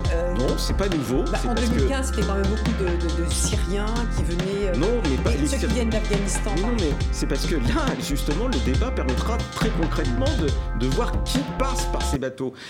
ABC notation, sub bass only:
X:1
M:4/4
L:1/8
Q:"Swing 16ths" 1/4=138
K:Cphr
V:1 name="Sub bass" clef=bass
F,,,4 z F,,,2 C,,- | C,,3 C,,2 C,,3 | F,,,4 z F,,,2 C,,- | C,,3 F,,,4 F,,, |
F,,,4 z F,,,2 C,,- | C,,3 z F,,,3 G,,, | F,,,4 z F,,,2 C,, |]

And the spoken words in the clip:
Euh, non, c'est pas nouveau. Bah, en 2015, c'était quand même beaucoup de, Syriens qui venaient. Euh, non, mais pas. les ceux qui viennent d'Afghanistan. Mais non, mais c'est parce que là, justement, le débat permettra très concrètement de, de, voir qui passe par ces bateaux.